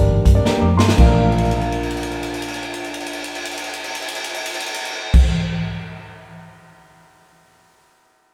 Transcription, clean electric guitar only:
0.46 0.64 A#3 medium
0.46 0.64 D4 medium
0.46 0.65 G4 medium
0.79 0.88 A#3 medium
0.79 0.88 D4 medium
0.79 0.88 G4 medium
0.98 5.21 D4 medium
0.98 5.22 F4 medium
1.03 5.23 A#4 medium

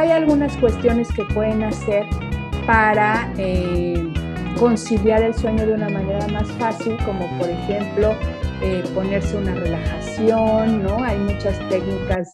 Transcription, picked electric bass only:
0.08 0.27 D#3 medium
0.27 0.66 C#2 medium
0.69 0.88 F#2 medium
1.30 1.49 C#2 loud
1.50 1.69 G#1 medium
1.71 1.90 C#2 medium
2.11 2.21 B1 medium
2.22 2.41 C#2 medium
2.53 2.71 C#2 medium
2.73 2.82 C2 medium
2.94 3.12 C3 medium
3.14 3.52 B1 medium
3.55 3.73 E2 medium
4.16 4.35 E2 loud
4.36 4.55 B1 medium
4.55 4.74 E2 medium
4.97 5.06 C#2 medium
5.07 5.26 E2 medium
5.37 5.56 C#2 medium
5.58 5.67 E2 medium
5.78 5.97 E3 medium
5.98 6.37 D#2 medium
6.39 6.58 G#2 medium
7.01 7.20 C2 medium
7.31 7.40 C3 medium
7.51 7.70 B1 medium
7.71 8.00 G2 medium
8.02 8.12 B1 medium
8.23 8.32 E2 medium
8.43 8.71 C2 medium
8.72 8.92 C3 medium
8.93 9.13 B1 medium
9.14 9.45 E2 medium
9.45 9.55 C2 medium
9.65 9.85 A1 medium
9.86 10.06 G#1 medium
10.17 10.27 G#2 medium
10.37 10.57 F#1 medium
10.58 10.87 D#2 medium
10.88 10.98 F#1 medium
11.09 11.18 C#2 medium
11.29 11.58 G#1 medium
11.60 11.80 G#2 medium
11.80 12.00 F#1 medium
12.01 12.16 B1 medium

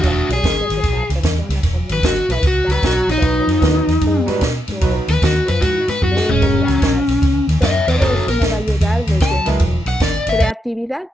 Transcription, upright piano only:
3.21 3.45 F#3 medium
3.21 3.45 B3 medium
3.21 3.45 D#4 medium
3.21 3.46 F#4 medium
3.21 3.46 B4 medium
3.61 3.85 F#3 medium
3.61 3.85 B3 medium
3.61 3.85 D#4 medium
3.61 3.86 F#4 medium
3.61 3.86 B4 medium
4.26 4.39 F#3 medium
4.26 4.40 B3 medium
4.26 4.40 D#4 medium
4.26 4.40 F#4 medium
4.26 4.40 B4 medium
4.81 5.05 F#3 medium
4.81 5.05 B3 medium
4.81 5.05 D#4 medium
4.81 5.05 F#4 medium
4.81 5.06 B4 medium
6.41 6.65 F#3 medium
6.41 6.65 A#3 medium
6.41 6.65 C#4 medium
6.41 6.65 F#4 medium
6.41 6.66 A#4 medium
8.00 8.24 F#3 medium
8.00 8.24 A#3 medium
8.00 8.24 C#4 medium
8.00 8.24 F#4 medium
8.00 8.25 A#4 medium
9.45 9.58 G#3 medium
9.45 9.58 B3 medium
9.45 9.59 E4 medium
9.45 9.59 G#4 medium
9.45 9.59 A#4 medium

